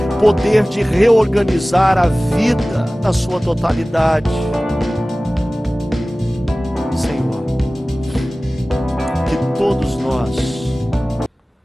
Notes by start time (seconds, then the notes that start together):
Already playing: C2 C3 E3 G3 B3 E4
0.08 C3 E3 G3 B3 G4, closed hi-hat
0.26 E2, closed hi-hat
0.38 kick, snare
0.52 C3, closed hi-hat
0.66 closed hi-hat
0.80 C2, closed hi-hat
0.93 kick, closed hi-hat
1.09 closed hi-hat
1.21 C2, closed hi-hat
1.37 closed hi-hat
1.48 C3, kick, snare
1.64 closed hi-hat
1.75 C2, open hi-hat
1.91 A1, closed hi-hat
2.03 A#1 A#2 D3 F3 A3 D4, kick, closed hi-hat
2.20 closed hi-hat
2.30 A#2 D3 F3 A3 D4, closed hi-hat
2.47 D2, closed hi-hat
2.59 kick, snare
2.73 A#2, closed hi-hat
2.87 closed hi-hat
3.02 A#1, closed hi-hat
3.14 kick, closed hi-hat
3.30 snare, closed hi-hat
3.42 A#1, closed hi-hat
3.57 closed hi-hat
3.70 A#2, kick, snare
3.86 closed hi-hat
3.97 C2, open hi-hat
4.12 A1, closed hi-hat
4.24 A#1 A#2 D3 F3 A3 D4, kick, closed hi-hat
4.42 closed hi-hat
4.52 A#2 D3 F3 A3 D4, closed hi-hat
4.69 D2, closed hi-hat
4.81 kick, snare
4.95 A#2, closed hi-hat
5.09 closed hi-hat
5.25 A#1, closed hi-hat
5.37 kick, closed hi-hat
5.52 closed hi-hat
5.64 A#1, kick, closed hi-hat
5.80 closed hi-hat
5.92 A#2, kick, snare
6.08 closed hi-hat
6.19 A#1, open hi-hat
6.35 B1, closed hi-hat
6.47 C2 C3 E3 G3 B3 E4, kick, closed hi-hat
6.64 closed hi-hat
6.75 C3 E3 G3 B3 D4, closed hi-hat
6.92 E2, closed hi-hat
7.03 muted fingered electric bass stroke, kick, snare
7.18 C3, closed hi-hat
7.32 closed hi-hat
7.47 C2, closed hi-hat
7.60 kick, closed hi-hat
7.75 closed hi-hat
7.88 C2, closed hi-hat
8.03 closed hi-hat
8.15 C3, kick, snare
8.31 closed hi-hat
8.42 C2, open hi-hat
8.58 B1, closed hi-hat
8.69 C2 C3 E3 G3 B3 E4, kick, closed hi-hat
8.88 closed hi-hat
8.97 C3 E3 G3 B3 E4, closed hi-hat
9.14 E2, closed hi-hat
9.26 kick, snare
9.42 C3, closed hi-hat
9.55 closed hi-hat
9.70 C2, closed hi-hat
9.82 kick, closed hi-hat
9.98 snare, closed hi-hat
10.09 C2, closed hi-hat
10.26 closed hi-hat
10.37 C3, kick, snare
10.54 closed hi-hat
10.65 C2, open hi-hat
10.80 A1, closed hi-hat
10.92 A#1 A#2 D3 F3 A3 D4, kick, closed hi-hat
11.10 closed hi-hat
11.19 A#2 D3 F3 A3 C#4, closed hi-hat